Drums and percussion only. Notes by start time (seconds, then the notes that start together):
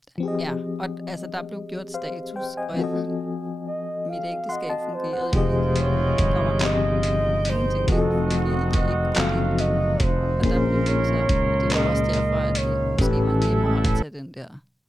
5.33 kick, closed hi-hat
5.76 closed hi-hat
6.18 kick, closed hi-hat
6.59 clap, closed hi-hat
7.03 closed hi-hat
7.45 closed hi-hat
7.88 kick, closed hi-hat
8.31 closed hi-hat
8.73 kick, closed hi-hat
9.15 clap, closed hi-hat
9.58 closed hi-hat
10.00 kick, closed hi-hat
10.43 kick, closed hi-hat
10.86 closed hi-hat
11.29 kick, closed hi-hat
11.70 clap, closed hi-hat
12.13 closed hi-hat
12.55 closed hi-hat
12.98 kick, closed hi-hat
13.42 closed hi-hat
13.85 kick, closed hi-hat